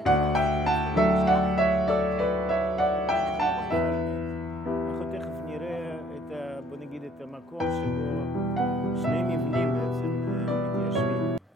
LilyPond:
<<
  \new Staff \with { instrumentName = "Grand piano" } { \time 4/4 \key e \dorian \tempo 4 = 63 << { \tuplet 3/2 { fis''8 g''8 a''8 e''8 fis''8 e''8 d''8 d''8 e''8 fis''8 g''8 a''8 } | e''2. r4 | g''4 fis''8 e''8 e''4 d''8 cis''8 | } \\ { \tuplet 3/2 { d''8 e''8 fis''8 a'8 d''8 cis''8 a'8 b'8 cis''8 d''8 e''8 fis''8 } | b'2. r4 | b'2 g'4. e'8 | } >> }
  \new Staff \with { instrumentName = "Grand piano" } { \clef bass \time 4/4 \key e \dorian d,4 <fis a d'>2. | e,4 <b e' g'>2. | e,16 b,16 e16 g16 b16 g16 b,16 e16 b,16 b16 e16 g16 b16 g16 b,16 e16 | }
>>